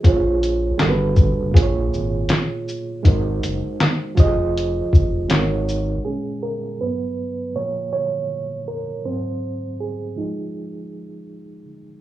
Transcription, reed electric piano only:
X:1
M:4/4
L:1/8
Q:"Swing 16ths" 1/4=80
K:Bbm
V:1 name="Reed electric piano"
[B,FAcd]2 [=G,=D^F=AB=B]2 [_B,,B,=F_Ac_d]3 z | [A,EGBc]3 [F,F=GAce]2 z [A,E_GBd]2 | A B =B2 d d2 _B | c2 A4- A z |]
V:2 name="Reed electric piano" clef=bass
z8 | z8 | [B,,A,D]2 [=G,,^F,=B,]2 [_B,,=F,_B,]4 | [A,,G,C] z2 [F,A,E]4- [F,A,E] |]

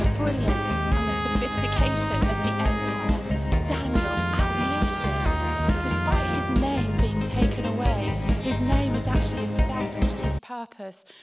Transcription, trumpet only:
X:1
M:4/4
L:1/8
Q:1/4=138
K:Ab
V:1 name="Trumpet"
z2 G2 A4 | E2 G2 A2 z2 | z2 F2 G4 | E2 F2 G2 z2 |
z8 | z8 |]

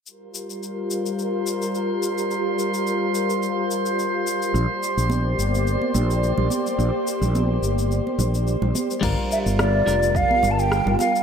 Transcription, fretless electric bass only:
X:1
M:4/4
L:1/16
Q:"Swing 16ths" 1/4=107
K:Gm
V:1 name="Fretless electric bass" clef=bass
z16 | z16 | B,,, z2 B,,,3 G,,,3 z B,,,3 B,,, z2 | B,,, z2 B,,,3 G,,,3 z B,,,3 B,,, z2 |
G,,, z2 G,,,3 F,,,3 z G,,,3 G,,, z2 |]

